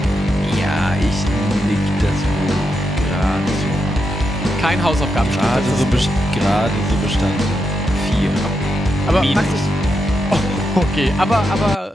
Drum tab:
HH |o-o-o-o-o-o-o-o-|o-o-o-o-o-o-o-o-|o-o-o-o-o-o-o-o-|o-o-o-o-o-o-o-o-|
SD |----o-------o---|----o-------o---|----o-------o---|----o-------o---|
BD |o-o-----o-o-----|o-o-----o-o-----|o-o-----o-o-----|o-o-----o-o-----|

HH |o-o-o-o-o-o-o-o-|o-o-o-o-o-o-----|
SD |----o-------o---|----o-------oooo|
BD |o-o-----o-o-----|o-o-----o-o-----|